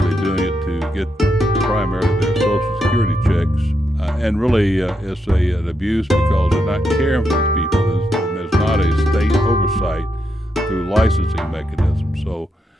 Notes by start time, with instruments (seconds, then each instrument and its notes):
0.00 upright bass D2, qanun G4, darbuka dum
0.11 qanun G4
0.18 qanun G4
0.25 qanun G4
0.38 qanun A#4
0.82 darbuka tek
1.20 upright bass A1, qanun A4, darbuka dum
1.40 qanun G4, darbuka ka
1.55 qanun F4
1.60 qanun G4, darbuka tek
1.84 darbuka ka
2.02 upright bass A1, qanun A4, darbuka dum
2.22 qanun A#4
2.36 qanun D5
2.40 qanun C5
2.81 upright bass A1, qanun D5, darbuka dum
3.25 upright bass D2, darbuka dum
3.87 darbuka ka
4.08 darbuka tek
4.48 upright bass A1, darbuka dum
4.69 darbuka ka
4.89 darbuka tek
5.29 upright bass D2, darbuka dum
5.50 darbuka ka
5.70 darbuka ka
5.90 darbuka ka
6.10 upright bass D2, qanun C5, darbuka dum
6.51 upright bass D2, qanun A#4, darbuka dum
6.85 qanun A#4
6.90 qanun A4
7.25 qanun A4
7.30 qanun G4, darbuka tek
7.72 upright bass A1, qanun A#4, darbuka dum
8.12 qanun A4, darbuka tek
8.34 darbuka ka
8.52 upright bass D2, qanun G4, darbuka dum
8.60 qanun G4
8.67 qanun G4
8.74 qanun G4, darbuka ka
8.82 qanun G4
8.91 qanun G4, darbuka ka
8.98 qanun G4
9.06 qanun G4
9.13 qanun G4
9.20 qanun G4
9.30 qanun F4 G4
9.35 upright bass A1, darbuka dum
9.76 upright bass A1
9.96 darbuka ka
10.56 qanun A4, darbuka tek
10.96 upright bass D2, qanun G4, darbuka dum
11.38 darbuka tek
11.58 darbuka ka
11.78 upright bass D2, darbuka dum
11.99 darbuka ka
12.19 darbuka ka